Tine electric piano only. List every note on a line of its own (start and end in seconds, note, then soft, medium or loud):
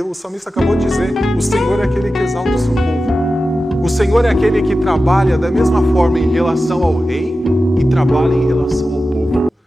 0.56 2.41 B3 medium
0.56 2.42 C#4 medium
0.56 2.43 F#4 medium
0.61 2.43 G#4 medium
2.45 3.08 B3 soft
2.45 3.06 C#4 soft
2.45 3.09 F#4 soft
2.45 2.55 A#4 soft
2.54 3.12 B4 medium
3.06 4.29 A#3 medium
3.06 4.30 C#4 medium
3.06 4.31 F5 medium
3.10 4.32 F#4 medium
4.30 5.54 C4 medium
4.30 5.55 D#4 medium
4.30 5.56 E4 medium
4.35 5.57 F#4 medium
5.54 7.40 B3 medium
5.54 7.41 D#4 medium
5.54 7.42 E4 medium
5.59 7.43 F#4 medium
7.44 8.07 B3 medium
7.44 8.08 D#4 medium
7.44 8.08 E4 medium
7.44 8.08 F#4 medium
8.06 9.30 C#4 medium
8.06 9.31 D4 medium
8.06 9.31 F#4 medium
8.11 9.32 A4 medium
9.31 9.49 B3 medium
9.31 9.49 D4 medium
9.31 9.49 F#4 medium
9.36 9.49 G#4 medium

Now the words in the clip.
o salmista acabou de dizer: O Senhor é aquele que exalta o seu povo. O Senhor é aquele que trabalha da mesma forma em relação ao rei e trabalha em relação ao povo.